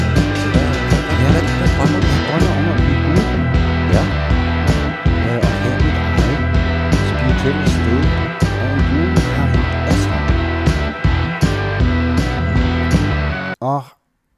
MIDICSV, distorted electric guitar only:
0, 0, Header, 1, 3, 480
1, 0, Start_track
1, 0, Key_signature, 1, "minor"
1, 0, Tempo, 375235
1, 688, Time_signature, 4, 2, 24, 8
1, 17324, End_track
2, 0, Start_track
2, 0, Title_t, "Distorted electric guitar"
2, 0, Program_c, 0, 30
2, 0, Note_on_c, 0, 40, 72
2, 0, Note_on_c, 0, 47, 66
2, 147, Note_off_c, 0, 40, 0
2, 152, Note_off_c, 0, 47, 0
2, 203, Note_on_c, 0, 50, 95
2, 208, Note_on_c, 0, 43, 91
2, 215, Note_on_c, 0, 55, 105
2, 675, Note_off_c, 0, 43, 0
2, 678, Note_off_c, 0, 50, 0
2, 681, Note_on_c, 0, 40, 95
2, 684, Note_off_c, 0, 55, 0
2, 701, Note_on_c, 0, 47, 95
2, 712, Note_on_c, 0, 52, 99
2, 896, Note_off_c, 0, 47, 0
2, 911, Note_on_c, 0, 47, 88
2, 917, Note_off_c, 0, 40, 0
2, 923, Note_off_c, 0, 52, 0
2, 928, Note_on_c, 0, 54, 101
2, 941, Note_on_c, 0, 59, 96
2, 1152, Note_off_c, 0, 47, 0
2, 1160, Note_off_c, 0, 54, 0
2, 1166, Note_off_c, 0, 59, 0
2, 1401, Note_on_c, 0, 40, 92
2, 1406, Note_on_c, 0, 47, 97
2, 1414, Note_on_c, 0, 52, 97
2, 1629, Note_off_c, 0, 40, 0
2, 1634, Note_on_c, 0, 42, 95
2, 1639, Note_off_c, 0, 47, 0
2, 1641, Note_off_c, 0, 52, 0
2, 1646, Note_on_c, 0, 54, 108
2, 1650, Note_on_c, 0, 49, 96
2, 1852, Note_off_c, 0, 54, 0
2, 1859, Note_off_c, 0, 49, 0
2, 1864, Note_on_c, 0, 47, 102
2, 1867, Note_on_c, 0, 54, 103
2, 1872, Note_off_c, 0, 42, 0
2, 1881, Note_on_c, 0, 59, 106
2, 2095, Note_off_c, 0, 47, 0
2, 2109, Note_off_c, 0, 54, 0
2, 2110, Note_on_c, 0, 47, 102
2, 2112, Note_on_c, 0, 40, 91
2, 2116, Note_off_c, 0, 59, 0
2, 2124, Note_on_c, 0, 52, 100
2, 2325, Note_off_c, 0, 40, 0
2, 2330, Note_on_c, 0, 43, 94
2, 2338, Note_off_c, 0, 47, 0
2, 2340, Note_off_c, 0, 52, 0
2, 2343, Note_on_c, 0, 50, 94
2, 2345, Note_on_c, 0, 55, 96
2, 2550, Note_off_c, 0, 43, 0
2, 2555, Note_on_c, 0, 40, 81
2, 2567, Note_off_c, 0, 50, 0
2, 2572, Note_on_c, 0, 47, 99
2, 2574, Note_off_c, 0, 55, 0
2, 2579, Note_on_c, 0, 52, 95
2, 2791, Note_off_c, 0, 40, 0
2, 2821, Note_off_c, 0, 47, 0
2, 2825, Note_off_c, 0, 52, 0
2, 3026, Note_on_c, 0, 43, 94
2, 3043, Note_on_c, 0, 50, 85
2, 3051, Note_on_c, 0, 55, 97
2, 3516, Note_off_c, 0, 43, 0
2, 3521, Note_on_c, 0, 40, 88
2, 3523, Note_off_c, 0, 50, 0
2, 3528, Note_off_c, 0, 55, 0
2, 3528, Note_on_c, 0, 47, 95
2, 3533, Note_on_c, 0, 52, 98
2, 4005, Note_off_c, 0, 47, 0
2, 4016, Note_off_c, 0, 40, 0
2, 4020, Note_on_c, 0, 47, 94
2, 4022, Note_off_c, 0, 52, 0
2, 4037, Note_on_c, 0, 59, 98
2, 4041, Note_on_c, 0, 54, 98
2, 4266, Note_off_c, 0, 47, 0
2, 4274, Note_off_c, 0, 59, 0
2, 4276, Note_off_c, 0, 54, 0
2, 4287, Note_on_c, 0, 40, 60
2, 4303, Note_on_c, 0, 47, 66
2, 4478, Note_off_c, 0, 40, 0
2, 4487, Note_off_c, 0, 47, 0
2, 4510, Note_on_c, 0, 40, 94
2, 4528, Note_on_c, 0, 47, 92
2, 4531, Note_on_c, 0, 52, 97
2, 4992, Note_off_c, 0, 40, 0
2, 4996, Note_off_c, 0, 47, 0
2, 4999, Note_on_c, 0, 43, 91
2, 5002, Note_off_c, 0, 52, 0
2, 5002, Note_on_c, 0, 50, 94
2, 5020, Note_on_c, 0, 55, 88
2, 5231, Note_off_c, 0, 50, 0
2, 5236, Note_off_c, 0, 43, 0
2, 5245, Note_off_c, 0, 55, 0
2, 5246, Note_on_c, 0, 50, 91
2, 5250, Note_on_c, 0, 57, 97
2, 5261, Note_on_c, 0, 62, 114
2, 5479, Note_on_c, 0, 40, 99
2, 5480, Note_off_c, 0, 50, 0
2, 5482, Note_off_c, 0, 57, 0
2, 5487, Note_off_c, 0, 62, 0
2, 5493, Note_on_c, 0, 47, 99
2, 5504, Note_on_c, 0, 52, 103
2, 5935, Note_off_c, 0, 47, 0
2, 5941, Note_on_c, 0, 50, 90
2, 5953, Note_off_c, 0, 52, 0
2, 5957, Note_off_c, 0, 40, 0
2, 5958, Note_on_c, 0, 57, 99
2, 5964, Note_on_c, 0, 62, 100
2, 6188, Note_off_c, 0, 50, 0
2, 6196, Note_off_c, 0, 57, 0
2, 6200, Note_off_c, 0, 62, 0
2, 6465, Note_on_c, 0, 40, 94
2, 6481, Note_on_c, 0, 47, 94
2, 6483, Note_on_c, 0, 52, 94
2, 6683, Note_off_c, 0, 40, 0
2, 6698, Note_off_c, 0, 47, 0
2, 6699, Note_off_c, 0, 52, 0
2, 6937, Note_on_c, 0, 43, 92
2, 6948, Note_on_c, 0, 50, 96
2, 6957, Note_on_c, 0, 55, 98
2, 7407, Note_off_c, 0, 43, 0
2, 7412, Note_off_c, 0, 50, 0
2, 7417, Note_off_c, 0, 55, 0
2, 7423, Note_on_c, 0, 40, 90
2, 7433, Note_on_c, 0, 47, 103
2, 7439, Note_on_c, 0, 52, 110
2, 7881, Note_off_c, 0, 47, 0
2, 7890, Note_off_c, 0, 40, 0
2, 7897, Note_on_c, 0, 47, 89
2, 7898, Note_off_c, 0, 52, 0
2, 7912, Note_on_c, 0, 54, 93
2, 7918, Note_on_c, 0, 59, 103
2, 8127, Note_off_c, 0, 47, 0
2, 8134, Note_off_c, 0, 54, 0
2, 8137, Note_on_c, 0, 40, 64
2, 8138, Note_off_c, 0, 59, 0
2, 8160, Note_on_c, 0, 47, 69
2, 8326, Note_off_c, 0, 40, 0
2, 8338, Note_off_c, 0, 47, 0
2, 8356, Note_on_c, 0, 40, 86
2, 8378, Note_on_c, 0, 52, 99
2, 8384, Note_on_c, 0, 47, 100
2, 8837, Note_off_c, 0, 40, 0
2, 8848, Note_off_c, 0, 52, 0
2, 8851, Note_off_c, 0, 47, 0
2, 8860, Note_on_c, 0, 43, 84
2, 8875, Note_on_c, 0, 50, 92
2, 8881, Note_on_c, 0, 55, 103
2, 9089, Note_off_c, 0, 43, 0
2, 9096, Note_off_c, 0, 50, 0
2, 9100, Note_off_c, 0, 55, 0
2, 9113, Note_on_c, 0, 50, 89
2, 9121, Note_on_c, 0, 57, 88
2, 9133, Note_on_c, 0, 62, 99
2, 9336, Note_off_c, 0, 50, 0
2, 9340, Note_off_c, 0, 57, 0
2, 9346, Note_off_c, 0, 62, 0
2, 9353, Note_on_c, 0, 42, 91
2, 9369, Note_on_c, 0, 49, 85
2, 9374, Note_on_c, 0, 54, 105
2, 9804, Note_off_c, 0, 42, 0
2, 9810, Note_on_c, 0, 40, 94
2, 9817, Note_off_c, 0, 54, 0
2, 9820, Note_off_c, 0, 49, 0
2, 9822, Note_on_c, 0, 52, 95
2, 9825, Note_on_c, 0, 47, 87
2, 10275, Note_off_c, 0, 40, 0
2, 10283, Note_off_c, 0, 47, 0
2, 10290, Note_off_c, 0, 52, 0
2, 10291, Note_on_c, 0, 40, 86
2, 10298, Note_on_c, 0, 47, 100
2, 10308, Note_on_c, 0, 52, 106
2, 10495, Note_off_c, 0, 40, 0
2, 10529, Note_off_c, 0, 47, 0
2, 10534, Note_off_c, 0, 52, 0
2, 10772, Note_on_c, 0, 50, 88
2, 10775, Note_on_c, 0, 43, 88
2, 10789, Note_on_c, 0, 55, 101
2, 11224, Note_off_c, 0, 43, 0
2, 11229, Note_on_c, 0, 40, 90
2, 11233, Note_off_c, 0, 50, 0
2, 11238, Note_off_c, 0, 55, 0
2, 11238, Note_on_c, 0, 47, 100
2, 11243, Note_on_c, 0, 52, 100
2, 11711, Note_off_c, 0, 47, 0
2, 11714, Note_off_c, 0, 40, 0
2, 11721, Note_off_c, 0, 52, 0
2, 11726, Note_on_c, 0, 47, 91
2, 11738, Note_on_c, 0, 54, 85
2, 11749, Note_on_c, 0, 59, 100
2, 11958, Note_off_c, 0, 47, 0
2, 11969, Note_off_c, 0, 54, 0
2, 11969, Note_on_c, 0, 40, 65
2, 11973, Note_on_c, 0, 47, 73
2, 11974, Note_off_c, 0, 59, 0
2, 12164, Note_off_c, 0, 40, 0
2, 12166, Note_off_c, 0, 47, 0
2, 12204, Note_on_c, 0, 40, 94
2, 12217, Note_on_c, 0, 47, 96
2, 12224, Note_on_c, 0, 52, 94
2, 12682, Note_off_c, 0, 40, 0
2, 12689, Note_off_c, 0, 47, 0
2, 12692, Note_off_c, 0, 52, 0
2, 12704, Note_on_c, 0, 43, 83
2, 12705, Note_on_c, 0, 50, 98
2, 12714, Note_on_c, 0, 55, 99
2, 12900, Note_off_c, 0, 50, 0
2, 12916, Note_on_c, 0, 50, 97
2, 12922, Note_off_c, 0, 55, 0
2, 12927, Note_on_c, 0, 57, 101
2, 12932, Note_off_c, 0, 43, 0
2, 12944, Note_on_c, 0, 62, 99
2, 13158, Note_off_c, 0, 50, 0
2, 13164, Note_off_c, 0, 57, 0
2, 13172, Note_off_c, 0, 62, 0
2, 13181, Note_on_c, 0, 40, 90
2, 13189, Note_on_c, 0, 47, 99
2, 13196, Note_on_c, 0, 52, 100
2, 13651, Note_off_c, 0, 40, 0
2, 13654, Note_off_c, 0, 47, 0
2, 13658, Note_off_c, 0, 52, 0
2, 13660, Note_on_c, 0, 50, 91
2, 13673, Note_on_c, 0, 57, 98
2, 13679, Note_on_c, 0, 62, 91
2, 13890, Note_off_c, 0, 50, 0
2, 13897, Note_off_c, 0, 57, 0
2, 13900, Note_off_c, 0, 62, 0
2, 14134, Note_on_c, 0, 40, 90
2, 14146, Note_on_c, 0, 47, 100
2, 14168, Note_on_c, 0, 52, 105
2, 14362, Note_off_c, 0, 40, 0
2, 14373, Note_off_c, 0, 47, 0
2, 14384, Note_off_c, 0, 52, 0
2, 14618, Note_on_c, 0, 50, 96
2, 14621, Note_on_c, 0, 43, 83
2, 14637, Note_on_c, 0, 55, 91
2, 15089, Note_off_c, 0, 50, 0
2, 15091, Note_off_c, 0, 43, 0
2, 15098, Note_off_c, 0, 55, 0
2, 15101, Note_on_c, 0, 40, 90
2, 15110, Note_on_c, 0, 47, 97
2, 15119, Note_on_c, 0, 52, 103
2, 15570, Note_off_c, 0, 40, 0
2, 15575, Note_off_c, 0, 47, 0
2, 15579, Note_off_c, 0, 52, 0
2, 15602, Note_on_c, 0, 47, 96
2, 15611, Note_on_c, 0, 54, 91
2, 15625, Note_on_c, 0, 59, 96
2, 15818, Note_off_c, 0, 47, 0
2, 15820, Note_on_c, 0, 40, 60
2, 15825, Note_off_c, 0, 54, 0
2, 15832, Note_off_c, 0, 59, 0
2, 15833, Note_on_c, 0, 47, 73
2, 16009, Note_off_c, 0, 40, 0
2, 16015, Note_off_c, 0, 47, 0
2, 16049, Note_on_c, 0, 40, 90
2, 16059, Note_on_c, 0, 47, 102
2, 16073, Note_on_c, 0, 52, 112
2, 16523, Note_off_c, 0, 40, 0
2, 16528, Note_off_c, 0, 47, 0
2, 16535, Note_off_c, 0, 52, 0
2, 16536, Note_on_c, 0, 43, 83
2, 16542, Note_on_c, 0, 50, 100
2, 16556, Note_on_c, 0, 55, 102
2, 16757, Note_off_c, 0, 50, 0
2, 16767, Note_off_c, 0, 43, 0
2, 16768, Note_off_c, 0, 55, 0
2, 16772, Note_on_c, 0, 50, 89
2, 16773, Note_on_c, 0, 57, 91
2, 16781, Note_on_c, 0, 62, 97
2, 17003, Note_on_c, 0, 42, 91
2, 17004, Note_off_c, 0, 50, 0
2, 17005, Note_off_c, 0, 57, 0
2, 17009, Note_off_c, 0, 62, 0
2, 17016, Note_on_c, 0, 49, 100
2, 17031, Note_on_c, 0, 54, 98
2, 17324, Note_off_c, 0, 42, 0
2, 17324, Note_off_c, 0, 49, 0
2, 17324, Note_off_c, 0, 54, 0
2, 17324, End_track
3, 0, Start_track
3, 0, Title_t, "Muted distorted electric guitar strokes"
3, 1178, Note_on_c, 9, 29, 61
3, 1306, Note_off_c, 9, 29, 0
3, 2807, Note_on_c, 9, 29, 57
3, 2935, Note_off_c, 9, 29, 0
3, 6235, Note_on_c, 9, 29, 57
3, 6363, Note_off_c, 9, 29, 0
3, 6698, Note_on_c, 9, 29, 55
3, 6826, Note_off_c, 9, 29, 0
3, 10510, Note_on_c, 9, 29, 54
3, 10638, Note_off_c, 9, 29, 0
3, 13912, Note_on_c, 9, 29, 57
3, 14040, Note_off_c, 9, 29, 0
3, 14377, Note_on_c, 9, 29, 57
3, 14505, Note_off_c, 9, 29, 0
3, 17324, End_track
0, 0, End_of_file